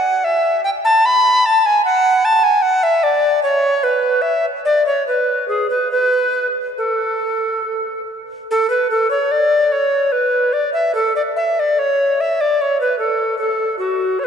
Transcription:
0, 0, Header, 1, 2, 480
1, 0, Start_track
1, 0, Key_signature, 3, "major"
1, 0, Tempo, 800000
1, 626, Time_signature, 3, 2, 24, 8
1, 2543, Tempo, 820793
1, 3023, Tempo, 855920
1, 4943, Tempo, 823045
1, 6863, Tempo, 805369
1, 8346, End_track
2, 0, Start_track
2, 0, Title_t, "Recorder"
2, 0, Program_c, 0, 74
2, 0, Note_on_c, 0, 78, 85
2, 146, Note_on_c, 0, 76, 84
2, 155, Note_off_c, 0, 78, 0
2, 381, Note_off_c, 0, 76, 0
2, 384, Note_on_c, 0, 79, 94
2, 420, Note_off_c, 0, 79, 0
2, 508, Note_on_c, 0, 81, 95
2, 633, Note_on_c, 0, 83, 99
2, 642, Note_off_c, 0, 81, 0
2, 874, Note_on_c, 0, 81, 93
2, 883, Note_off_c, 0, 83, 0
2, 995, Note_on_c, 0, 80, 88
2, 1004, Note_off_c, 0, 81, 0
2, 1107, Note_off_c, 0, 80, 0
2, 1110, Note_on_c, 0, 78, 104
2, 1349, Note_on_c, 0, 81, 94
2, 1358, Note_off_c, 0, 78, 0
2, 1461, Note_on_c, 0, 80, 88
2, 1470, Note_off_c, 0, 81, 0
2, 1573, Note_on_c, 0, 78, 94
2, 1582, Note_off_c, 0, 80, 0
2, 1699, Note_on_c, 0, 76, 97
2, 1708, Note_off_c, 0, 78, 0
2, 1820, Note_on_c, 0, 74, 88
2, 1829, Note_off_c, 0, 76, 0
2, 2055, Note_off_c, 0, 74, 0
2, 2059, Note_on_c, 0, 73, 100
2, 2301, Note_on_c, 0, 71, 78
2, 2310, Note_off_c, 0, 73, 0
2, 2530, Note_on_c, 0, 76, 85
2, 2539, Note_off_c, 0, 71, 0
2, 2670, Note_off_c, 0, 76, 0
2, 2785, Note_on_c, 0, 74, 84
2, 2903, Note_off_c, 0, 74, 0
2, 2908, Note_on_c, 0, 73, 75
2, 3024, Note_off_c, 0, 73, 0
2, 3032, Note_on_c, 0, 71, 75
2, 3257, Note_off_c, 0, 71, 0
2, 3260, Note_on_c, 0, 68, 77
2, 3378, Note_off_c, 0, 68, 0
2, 3382, Note_on_c, 0, 71, 66
2, 3499, Note_off_c, 0, 71, 0
2, 3502, Note_on_c, 0, 71, 86
2, 3813, Note_off_c, 0, 71, 0
2, 3988, Note_on_c, 0, 69, 64
2, 4683, Note_off_c, 0, 69, 0
2, 4958, Note_on_c, 0, 69, 90
2, 5065, Note_off_c, 0, 69, 0
2, 5069, Note_on_c, 0, 71, 75
2, 5185, Note_off_c, 0, 71, 0
2, 5191, Note_on_c, 0, 69, 78
2, 5302, Note_off_c, 0, 69, 0
2, 5306, Note_on_c, 0, 73, 72
2, 5427, Note_on_c, 0, 74, 84
2, 5436, Note_off_c, 0, 73, 0
2, 5665, Note_on_c, 0, 73, 72
2, 5674, Note_off_c, 0, 74, 0
2, 5898, Note_on_c, 0, 71, 72
2, 5907, Note_off_c, 0, 73, 0
2, 6137, Note_on_c, 0, 74, 76
2, 6145, Note_off_c, 0, 71, 0
2, 6251, Note_off_c, 0, 74, 0
2, 6255, Note_on_c, 0, 76, 76
2, 6377, Note_off_c, 0, 76, 0
2, 6381, Note_on_c, 0, 69, 81
2, 6500, Note_off_c, 0, 69, 0
2, 6503, Note_on_c, 0, 74, 69
2, 6538, Note_off_c, 0, 74, 0
2, 6623, Note_on_c, 0, 76, 72
2, 6758, Note_on_c, 0, 74, 70
2, 6766, Note_off_c, 0, 76, 0
2, 6871, Note_on_c, 0, 73, 83
2, 6880, Note_off_c, 0, 74, 0
2, 7120, Note_on_c, 0, 76, 77
2, 7129, Note_off_c, 0, 73, 0
2, 7240, Note_on_c, 0, 74, 76
2, 7249, Note_off_c, 0, 76, 0
2, 7363, Note_on_c, 0, 73, 73
2, 7372, Note_off_c, 0, 74, 0
2, 7474, Note_off_c, 0, 73, 0
2, 7478, Note_on_c, 0, 71, 72
2, 7583, Note_off_c, 0, 71, 0
2, 7586, Note_on_c, 0, 69, 69
2, 7818, Note_off_c, 0, 69, 0
2, 7822, Note_on_c, 0, 69, 79
2, 8058, Note_off_c, 0, 69, 0
2, 8062, Note_on_c, 0, 66, 74
2, 8304, Note_on_c, 0, 73, 83
2, 8313, Note_off_c, 0, 66, 0
2, 8338, Note_off_c, 0, 73, 0
2, 8346, End_track
0, 0, End_of_file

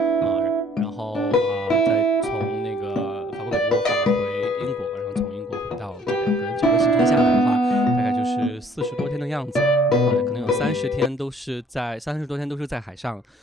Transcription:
0, 0, Header, 1, 2, 480
1, 0, Start_track
1, 0, Tempo, 548446
1, 1147, Time_signature, 4, 2, 24, 8
1, 9676, End_track
2, 0, Start_track
2, 0, Title_t, "Steel-string acoustic guitar"
2, 0, Program_c, 0, 25
2, 0, Note_on_c, 0, 56, 66
2, 0, Note_on_c, 0, 59, 48
2, 0, Note_on_c, 0, 62, 47
2, 0, Note_on_c, 0, 64, 77
2, 161, Note_off_c, 0, 56, 0
2, 189, Note_on_c, 0, 40, 63
2, 512, Note_off_c, 0, 64, 0
2, 637, Note_off_c, 0, 40, 0
2, 671, Note_on_c, 0, 56, 64
2, 995, Note_off_c, 0, 62, 0
2, 1005, Note_on_c, 0, 62, 47
2, 1117, Note_off_c, 0, 56, 0
2, 1135, Note_off_c, 0, 59, 0
2, 1137, Note_off_c, 0, 62, 0
2, 1145, Note_on_c, 0, 45, 73
2, 1169, Note_on_c, 0, 71, 91
2, 1479, Note_off_c, 0, 71, 0
2, 1490, Note_on_c, 0, 64, 78
2, 1594, Note_off_c, 0, 45, 0
2, 1631, Note_on_c, 0, 61, 68
2, 1951, Note_off_c, 0, 64, 0
2, 1954, Note_on_c, 0, 67, 49
2, 2076, Note_off_c, 0, 61, 0
2, 2105, Note_on_c, 0, 45, 65
2, 2552, Note_off_c, 0, 45, 0
2, 2588, Note_on_c, 0, 61, 65
2, 2900, Note_off_c, 0, 67, 0
2, 2911, Note_on_c, 0, 67, 49
2, 3034, Note_off_c, 0, 61, 0
2, 3047, Note_off_c, 0, 67, 0
2, 3074, Note_on_c, 0, 40, 75
2, 3085, Note_on_c, 0, 74, 87
2, 3234, Note_off_c, 0, 74, 0
2, 3249, Note_on_c, 0, 71, 91
2, 3372, Note_off_c, 0, 71, 0
2, 3372, Note_on_c, 0, 74, 81
2, 3403, Note_on_c, 0, 68, 52
2, 3516, Note_off_c, 0, 40, 0
2, 3537, Note_off_c, 0, 74, 0
2, 3552, Note_on_c, 0, 56, 64
2, 3553, Note_on_c, 0, 71, 88
2, 3875, Note_off_c, 0, 68, 0
2, 3878, Note_on_c, 0, 68, 51
2, 3996, Note_off_c, 0, 56, 0
2, 4031, Note_on_c, 0, 40, 64
2, 4474, Note_off_c, 0, 40, 0
2, 4512, Note_on_c, 0, 56, 62
2, 4825, Note_off_c, 0, 68, 0
2, 4836, Note_on_c, 0, 68, 52
2, 4955, Note_off_c, 0, 56, 0
2, 4969, Note_off_c, 0, 68, 0
2, 4998, Note_on_c, 0, 40, 76
2, 5299, Note_off_c, 0, 71, 0
2, 5310, Note_on_c, 0, 71, 48
2, 5323, Note_on_c, 0, 67, 91
2, 5438, Note_off_c, 0, 40, 0
2, 5483, Note_on_c, 0, 56, 66
2, 5792, Note_off_c, 0, 67, 0
2, 5797, Note_on_c, 0, 62, 47
2, 5800, Note_off_c, 0, 71, 0
2, 5804, Note_on_c, 0, 64, 94
2, 5921, Note_off_c, 0, 56, 0
2, 5938, Note_off_c, 0, 62, 0
2, 5950, Note_on_c, 0, 40, 61
2, 5950, Note_on_c, 0, 62, 79
2, 6118, Note_on_c, 0, 59, 100
2, 6265, Note_off_c, 0, 59, 0
2, 6276, Note_on_c, 0, 59, 87
2, 6395, Note_off_c, 0, 40, 0
2, 6420, Note_on_c, 0, 56, 65
2, 6433, Note_off_c, 0, 64, 0
2, 6586, Note_off_c, 0, 62, 0
2, 6732, Note_off_c, 0, 56, 0
2, 6743, Note_on_c, 0, 56, 46
2, 6883, Note_off_c, 0, 56, 0
2, 6884, Note_on_c, 0, 47, 80
2, 7343, Note_off_c, 0, 47, 0
2, 7360, Note_off_c, 0, 59, 0
2, 7370, Note_on_c, 0, 59, 59
2, 7710, Note_on_c, 0, 71, 47
2, 7826, Note_off_c, 0, 59, 0
2, 7865, Note_on_c, 0, 54, 70
2, 8315, Note_off_c, 0, 54, 0
2, 8348, Note_off_c, 0, 71, 0
2, 8361, Note_on_c, 0, 49, 67
2, 8361, Note_on_c, 0, 74, 98
2, 8514, Note_off_c, 0, 74, 0
2, 8677, Note_off_c, 0, 49, 0
2, 8678, Note_on_c, 0, 71, 94
2, 8684, Note_on_c, 0, 47, 60
2, 8834, Note_off_c, 0, 71, 0
2, 8836, Note_off_c, 0, 47, 0
2, 8844, Note_on_c, 0, 45, 69
2, 9161, Note_on_c, 0, 67, 49
2, 9177, Note_on_c, 0, 71, 80
2, 9286, Note_off_c, 0, 45, 0
2, 9306, Note_on_c, 0, 57, 67
2, 9632, Note_off_c, 0, 71, 0
2, 9638, Note_off_c, 0, 67, 0
2, 9643, Note_on_c, 0, 71, 81
2, 9676, Note_off_c, 0, 57, 0
2, 9676, Note_off_c, 0, 71, 0
2, 9676, End_track
0, 0, End_of_file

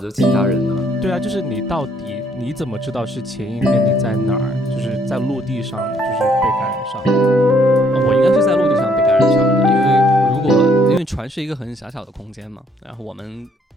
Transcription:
0, 0, Header, 1, 3, 480
1, 0, Start_track
1, 0, Key_signature, 0, "major"
1, 0, Tempo, 857143
1, 114, Time_signature, 4, 2, 24, 8
1, 6146, End_track
2, 0, Start_track
2, 0, Title_t, "Soft synth lead"
2, 0, Program_c, 0, 80
2, 3960, Note_on_c, 0, 71, 102
2, 4199, Note_on_c, 0, 72, 99
2, 4207, Note_off_c, 0, 71, 0
2, 4436, Note_off_c, 0, 72, 0
2, 4440, Note_on_c, 0, 72, 96
2, 4681, Note_on_c, 0, 74, 103
2, 4689, Note_off_c, 0, 72, 0
2, 4919, Note_on_c, 0, 76, 103
2, 4927, Note_off_c, 0, 74, 0
2, 5154, Note_off_c, 0, 76, 0
2, 5158, Note_on_c, 0, 76, 101
2, 5399, Note_on_c, 0, 79, 105
2, 5408, Note_off_c, 0, 76, 0
2, 5756, Note_off_c, 0, 79, 0
2, 5878, Note_on_c, 0, 71, 97
2, 6080, Note_off_c, 0, 71, 0
2, 6080, Note_on_c, 0, 71, 71
2, 6120, Note_on_c, 0, 72, 96
2, 6128, Note_off_c, 0, 71, 0
2, 6146, Note_off_c, 0, 72, 0
2, 6146, End_track
3, 0, Start_track
3, 0, Title_t, "FM electric piano"
3, 0, Program_c, 1, 5
3, 102, Note_on_c, 1, 48, 63
3, 110, Note_on_c, 1, 55, 59
3, 116, Note_on_c, 1, 59, 60
3, 124, Note_on_c, 1, 64, 58
3, 131, Note_on_c, 1, 74, 72
3, 210, Control_c, 1, 64, 127
3, 2005, Note_off_c, 1, 48, 0
3, 2009, Note_off_c, 1, 55, 0
3, 2013, Note_off_c, 1, 59, 0
3, 2017, Note_off_c, 1, 64, 0
3, 2020, Note_off_c, 1, 74, 0
3, 2023, Note_on_c, 1, 48, 67
3, 2029, Note_on_c, 1, 55, 61
3, 2037, Note_on_c, 1, 47, 60
3, 2044, Note_on_c, 1, 64, 61
3, 2052, Note_on_c, 1, 74, 74
3, 3235, Note_on_c, 1, 76, 61
3, 3348, Note_off_c, 1, 76, 0
3, 3356, Note_on_c, 1, 81, 62
3, 3469, Note_off_c, 1, 81, 0
3, 3476, Note_on_c, 1, 72, 64
3, 3476, Note_on_c, 1, 79, 66
3, 3589, Note_off_c, 1, 79, 0
3, 3596, Note_on_c, 1, 83, 61
3, 3686, Note_off_c, 1, 48, 0
3, 3689, Note_off_c, 1, 55, 0
3, 3693, Note_off_c, 1, 47, 0
3, 3697, Note_off_c, 1, 64, 0
3, 3700, Note_off_c, 1, 74, 0
3, 3721, Control_c, 1, 64, 0
3, 3805, Control_c, 1, 64, 127
3, 3823, Note_off_c, 1, 83, 0
3, 3932, Note_off_c, 1, 72, 0
3, 3948, Note_on_c, 1, 48, 68
3, 3952, Note_on_c, 1, 55, 65
3, 3955, Note_on_c, 1, 62, 61
3, 3959, Note_on_c, 1, 63, 47
3, 3960, Control_c, 1, 64, 0
3, 3963, Note_on_c, 1, 67, 71
3, 3993, Note_off_c, 1, 63, 0
3, 3996, Note_on_c, 1, 64, 60
3, 4060, Control_c, 1, 64, 127
3, 4560, Note_off_c, 1, 48, 0
3, 4562, Note_off_c, 1, 55, 0
3, 4564, Note_off_c, 1, 62, 0
3, 4567, Note_off_c, 1, 67, 0
3, 4584, Note_off_c, 1, 64, 0
3, 5147, Note_on_c, 1, 48, 71
3, 5151, Note_on_c, 1, 55, 65
3, 5155, Note_on_c, 1, 62, 65
3, 5158, Note_on_c, 1, 63, 54
3, 5163, Note_on_c, 1, 71, 76
3, 5192, Note_off_c, 1, 63, 0
3, 5195, Note_on_c, 1, 64, 68
3, 5607, Note_off_c, 1, 48, 0
3, 5609, Note_off_c, 1, 55, 0
3, 5611, Note_off_c, 1, 62, 0
3, 5615, Note_off_c, 1, 71, 0
3, 5631, Note_off_c, 1, 64, 0
3, 5868, Note_on_c, 1, 48, 66
3, 5871, Note_on_c, 1, 55, 64
3, 5875, Note_on_c, 1, 62, 64
3, 5879, Note_on_c, 1, 64, 63
3, 5882, Note_on_c, 1, 67, 75
3, 6146, Note_off_c, 1, 48, 0
3, 6146, Note_off_c, 1, 55, 0
3, 6146, Note_off_c, 1, 62, 0
3, 6146, Note_off_c, 1, 64, 0
3, 6146, Note_off_c, 1, 67, 0
3, 6146, End_track
0, 0, End_of_file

